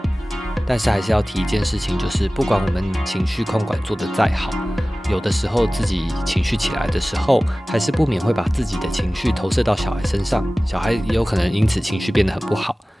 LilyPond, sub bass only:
\new Staff \with { instrumentName = "Sub bass" } { \clef bass \time 4/4 \key ees \minor \tempo 4 = 114 ees,,8 r16 ees,,8 r16 des,16 r8. ges,,4~ ges,,16 r16 | ees,,8 r16 ees,,8 r16 des,16 r2 r16 | ees,,8 r16 ees,,8 r16 des,16 r8. ges,,4~ ges,,16 r16 | ees,,8 r16 ees,,8 r16 des,16 r2 r16 |
ees,,8 r16 ees,,8 r16 des,16 r8. ges,,4~ ges,,16 r16 | ees,,8 r16 ees,,8 r16 des,16 r2 r16 | }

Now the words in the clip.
但是还是要提一件事情，就是不管我们情绪控管做得再好，有的时候自己情绪起来的时候，还是不免会把自己的情绪投射到小孩身上，小孩也有可能因此情绪变得很不好，